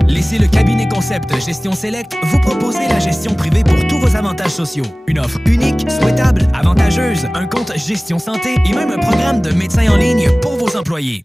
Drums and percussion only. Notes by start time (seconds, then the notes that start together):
0.01 kick
0.17 open hi-hat
0.40 kick
0.54 kick, closed hi-hat
0.95 closed hi-hat
1.31 cross-stick, closed hi-hat, tambourine
1.72 closed hi-hat
2.12 closed hi-hat
2.34 kick
2.51 closed hi-hat
2.88 cross-stick, closed hi-hat, tambourine
3.29 closed hi-hat
3.52 kick
3.66 kick, closed hi-hat
4.04 kick, closed hi-hat
4.44 cross-stick, closed hi-hat, tambourine
4.84 closed hi-hat
5.23 closed hi-hat
5.46 kick
5.63 closed hi-hat
6.00 cross-stick, closed hi-hat, tambourine
6.24 kick
6.40 kick, closed hi-hat
6.63 kick
6.77 kick, closed hi-hat
7.18 closed hi-hat
7.55 cross-stick, closed hi-hat, tambourine
7.95 closed hi-hat
8.34 closed hi-hat
8.56 kick
8.73 closed hi-hat
9.11 cross-stick, closed hi-hat, tambourine
9.51 closed hi-hat
9.74 kick
9.88 kick, closed hi-hat
10.26 kick, closed hi-hat
10.66 cross-stick, closed hi-hat, tambourine